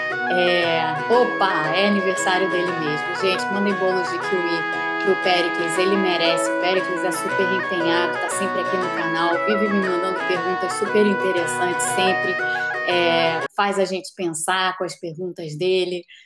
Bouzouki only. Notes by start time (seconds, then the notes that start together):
Already playing: B2 D#3 B3
0.10 B2 D#3 B3 F#4
0.45 D#3 B3 F#4
0.61 B2 D#3 B3 F#4
0.96 B2 D#3 B3 F#4
1.12 G#2 E3 C#4 E4
1.47 G#2 E3 C#4 E4
1.64 G#2 E3 C#4 E4
1.99 E3 C#4 E4
2.16 G#2 E3 C#4 E4
2.50 G#2 E3 C#4 E4
2.66 B2 D#3 B3 F#4
3.01 B2 D#3 B3 F#4
3.19 B2 D#3 B3 F#4
3.52 D#3 B3 F#4
3.69 B2 D#3 B3 F#4
4.04 B2 D#3 B3 F#4
4.21 G#2 E3 B3 E4
4.55 G#2 E3 B3 E4
4.72 G#2 E3 B3 E4
5.07 E3 B3 E4
5.22 G#2 E3 B3 E4
5.58 G#2 E3 B3 E4
5.73 A2 E3 C#4 E4
6.09 A2 E3 C#4 E4
6.25 A2 E3 C#4 E4
6.60 E3 C#4 E4
6.77 A2 E3 C#4 E4
7.12 A2 E3 C#4 E4
7.29 B2 F#3 B3 D#4
7.63 B2 F#3 B3 D#4
7.80 B2 F#3 B3 D#4
8.14 F#3 B3 D#4
8.30 B2 F#3 B3 D#4
8.65 B2 F#3 B3 D#4
8.81 A2 E3 C#4 E4
9.15 A2 E3 C#4 E4
9.33 A2 E3 C#4 E4
9.66 E3 C#4 E4
9.82 A2 E3 C#4 E4
10.17 A2 E3 C#4 E4
10.34 B2 D#3 B3 F#4
10.68 B2 D#3 B3 F#4
10.86 B2 D#3 B3 F#4
11.20 D#3 B3 F#4
11.37 B2 D#3 B3 F#4
11.71 B2 D#3 B3 F#4
11.87 B2 D#3 B3 F#4
12.22 B2 D#3 B3 F#4
12.39 B2 D#3 B3 F#4
12.74 D#3 B3 F#4
12.91 B2 D#3 B3 F#4
13.25 B2 D#3 B3 F#4
13.41 G#2 E3 C#4 E4